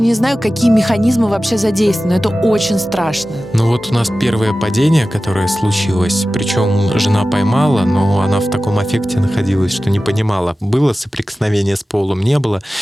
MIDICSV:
0, 0, Header, 1, 2, 480
1, 0, Start_track
1, 0, Tempo, 841515
1, 1292, Time_signature, 4, 2, 24, 8
1, 1292, Tempo, 890208
1, 2252, Tempo, 821918
1, 4172, Tempo, 870827
1, 5744, End_track
2, 0, Start_track
2, 0, Title_t, "Harp"
2, 0, Program_c, 0, 46
2, 0, Note_on_c, 0, 36, 53
2, 0, Note_on_c, 0, 52, 45
2, 0, Note_on_c, 0, 62, 45
2, 0, Note_on_c, 0, 64, 41
2, 0, Note_on_c, 0, 67, 43
2, 0, Note_on_c, 0, 74, 61
2, 0, Note_on_c, 0, 76, 71
2, 0, Note_on_c, 0, 79, 66
2, 92, Note_off_c, 0, 52, 0
2, 99, Note_on_c, 0, 52, 49
2, 220, Note_on_c, 0, 43, 44
2, 293, Note_off_c, 0, 74, 0
2, 339, Note_off_c, 0, 76, 0
2, 340, Note_off_c, 0, 52, 0
2, 345, Note_on_c, 0, 52, 44
2, 347, Note_on_c, 0, 76, 72
2, 459, Note_off_c, 0, 43, 0
2, 466, Note_on_c, 0, 43, 41
2, 583, Note_off_c, 0, 62, 0
2, 590, Note_on_c, 0, 62, 48
2, 704, Note_off_c, 0, 64, 0
2, 711, Note_on_c, 0, 64, 54
2, 821, Note_off_c, 0, 67, 0
2, 828, Note_on_c, 0, 67, 49
2, 830, Note_on_c, 0, 74, 79
2, 932, Note_off_c, 0, 62, 0
2, 939, Note_on_c, 0, 62, 51
2, 1051, Note_off_c, 0, 52, 0
2, 1058, Note_on_c, 0, 52, 53
2, 1063, Note_on_c, 0, 72, 82
2, 1185, Note_off_c, 0, 43, 0
2, 1192, Note_on_c, 0, 43, 50
2, 1297, Note_off_c, 0, 76, 0
2, 1303, Note_off_c, 0, 36, 0
2, 1305, Note_on_c, 0, 33, 54
2, 1305, Note_on_c, 0, 76, 80
2, 1310, Note_off_c, 0, 52, 0
2, 1310, Note_off_c, 0, 62, 0
2, 1316, Note_off_c, 0, 74, 0
2, 1318, Note_off_c, 0, 43, 0
2, 1414, Note_on_c, 0, 55, 50
2, 1534, Note_on_c, 0, 60, 51
2, 1638, Note_off_c, 0, 67, 0
2, 1644, Note_on_c, 0, 67, 49
2, 1775, Note_off_c, 0, 72, 0
2, 1781, Note_on_c, 0, 72, 53
2, 1812, Note_off_c, 0, 79, 0
2, 1903, Note_on_c, 0, 69, 52
2, 2016, Note_off_c, 0, 60, 0
2, 2023, Note_on_c, 0, 60, 51
2, 2027, Note_on_c, 0, 84, 81
2, 2138, Note_off_c, 0, 55, 0
2, 2144, Note_on_c, 0, 55, 45
2, 2253, Note_off_c, 0, 84, 0
2, 2260, Note_on_c, 0, 41, 57
2, 2262, Note_on_c, 0, 84, 81
2, 2277, Note_off_c, 0, 76, 0
2, 2278, Note_off_c, 0, 64, 0
2, 2279, Note_off_c, 0, 33, 0
2, 2365, Note_off_c, 0, 55, 0
2, 2372, Note_on_c, 0, 55, 50
2, 2478, Note_off_c, 0, 60, 0
2, 2485, Note_on_c, 0, 60, 53
2, 2490, Note_on_c, 0, 83, 84
2, 2602, Note_off_c, 0, 67, 0
2, 2609, Note_on_c, 0, 67, 56
2, 2714, Note_off_c, 0, 72, 0
2, 2721, Note_on_c, 0, 72, 55
2, 2834, Note_off_c, 0, 69, 0
2, 2841, Note_on_c, 0, 69, 56
2, 2946, Note_off_c, 0, 60, 0
2, 2953, Note_on_c, 0, 60, 57
2, 2956, Note_on_c, 0, 81, 97
2, 3067, Note_off_c, 0, 55, 0
2, 3074, Note_on_c, 0, 55, 48
2, 3185, Note_on_c, 0, 43, 62
2, 3212, Note_off_c, 0, 60, 0
2, 3213, Note_off_c, 0, 72, 0
2, 3222, Note_off_c, 0, 41, 0
2, 3222, Note_off_c, 0, 84, 0
2, 3292, Note_off_c, 0, 83, 0
2, 3303, Note_off_c, 0, 55, 0
2, 3310, Note_on_c, 0, 55, 55
2, 3422, Note_on_c, 0, 59, 50
2, 3546, Note_off_c, 0, 67, 0
2, 3553, Note_on_c, 0, 67, 51
2, 3671, Note_on_c, 0, 71, 55
2, 3676, Note_on_c, 0, 79, 85
2, 3790, Note_off_c, 0, 67, 0
2, 3797, Note_on_c, 0, 67, 51
2, 3912, Note_off_c, 0, 59, 0
2, 3915, Note_off_c, 0, 81, 0
2, 3919, Note_on_c, 0, 59, 53
2, 3922, Note_on_c, 0, 81, 78
2, 4041, Note_off_c, 0, 55, 0
2, 4048, Note_on_c, 0, 55, 49
2, 4169, Note_on_c, 0, 50, 47
2, 4173, Note_on_c, 0, 83, 89
2, 4281, Note_off_c, 0, 55, 0
2, 4287, Note_on_c, 0, 55, 47
2, 4405, Note_off_c, 0, 59, 0
2, 4407, Note_off_c, 0, 81, 0
2, 4412, Note_on_c, 0, 59, 51
2, 4414, Note_on_c, 0, 81, 86
2, 4523, Note_off_c, 0, 67, 0
2, 4529, Note_on_c, 0, 67, 55
2, 4651, Note_off_c, 0, 71, 0
2, 4651, Note_off_c, 0, 79, 0
2, 4656, Note_on_c, 0, 71, 53
2, 4660, Note_on_c, 0, 79, 75
2, 4771, Note_off_c, 0, 67, 0
2, 4777, Note_on_c, 0, 67, 48
2, 4887, Note_off_c, 0, 59, 0
2, 4893, Note_on_c, 0, 59, 54
2, 5017, Note_off_c, 0, 55, 0
2, 5023, Note_on_c, 0, 55, 52
2, 5065, Note_off_c, 0, 69, 0
2, 5146, Note_off_c, 0, 43, 0
2, 5146, Note_on_c, 0, 36, 58
2, 5151, Note_off_c, 0, 50, 0
2, 5151, Note_off_c, 0, 83, 0
2, 5152, Note_off_c, 0, 59, 0
2, 5154, Note_off_c, 0, 81, 0
2, 5155, Note_off_c, 0, 71, 0
2, 5262, Note_off_c, 0, 55, 0
2, 5269, Note_on_c, 0, 55, 46
2, 5378, Note_on_c, 0, 60, 49
2, 5492, Note_off_c, 0, 67, 0
2, 5499, Note_on_c, 0, 67, 53
2, 5623, Note_on_c, 0, 64, 48
2, 5625, Note_on_c, 0, 74, 77
2, 5729, Note_off_c, 0, 60, 0
2, 5744, Note_off_c, 0, 36, 0
2, 5744, Note_off_c, 0, 55, 0
2, 5744, Note_off_c, 0, 64, 0
2, 5744, Note_off_c, 0, 67, 0
2, 5744, Note_off_c, 0, 74, 0
2, 5744, Note_off_c, 0, 79, 0
2, 5744, End_track
0, 0, End_of_file